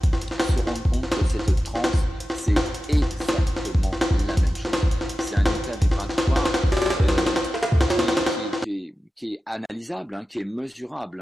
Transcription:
\new DrumStaff \with { instrumentName = "Drums" } \drummode { \time 4/4 \tempo 4 = 166 <hh bd>16 sn16 hh16 sn16 <hh sn>16 bd16 hh16 sn16 hh16 bd16 hh16 sn16 <hh sn>16 bd16 hh16 sn16 | <hh bd>16 hh16 hh16 sn16 <hh sn>16 bd8. hh16 sn16 hh16 bd16 <hh sn>16 hh16 hh16 hh16 | <hh bd>16 sn16 hh16 sn16 <hh sn>16 bd16 hh16 sn16 hh16 bd16 hh16 sn16 <hh sn>16 bd16 hh16 sn16 | <hh bd>16 hh16 hh16 sn16 <hh sn>16 bd16 hh16 sn16 hh16 sn16 hh16 bd16 <hh sn>16 hh16 hh16 hh16 |
<hh bd>16 sn16 hh16 sn16 <hh sn>16 bd16 <hh sn>16 <hh sn>16 <hh sn>16 bd16 <hh sn>32 <hh sn>32 <hh sn>32 <hh sn>32 <hh sn>16 bd16 <hh sn>16 <hh sn>16 | <hh sn>16 <hh sn>16 hh16 sn16 <hh sn>16 bd16 <hh sn>16 <hh sn>16 <hh sn>16 <hh sn>16 <hh sn>16 <hh sn>16 r8 sn8 | }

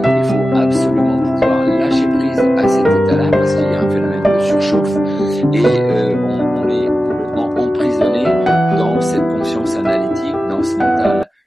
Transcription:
\new Staff \with { instrumentName = "Felt piano" } { \time 6/8 \key b \phrygian \tempo 4. = 43 << { e''4. c''4 b'16 g'16 | ais'8 c''4 d''8 r4 | b'2~ b'8 d''16 e''16 | fis''4. e''4 fis''16 d''16 | } \\ { c16 g16 c'16 e'16 c'16 e'16 c'16 e'16 c'16 e'16 c'16 g16 | g,16 d16 g16 d'16 g16 d'16 g16 d'16 g16 d'16 g16 d16 | b,16 fis16 b16 d'16 fis'16 d'16 fis'16 d'16 fis'16 d'16 b16 fis16 | e16 g16 b16 e'16 g'16 e'16 g'16 e'16 g'16 e'16 b16 g16 | } >> }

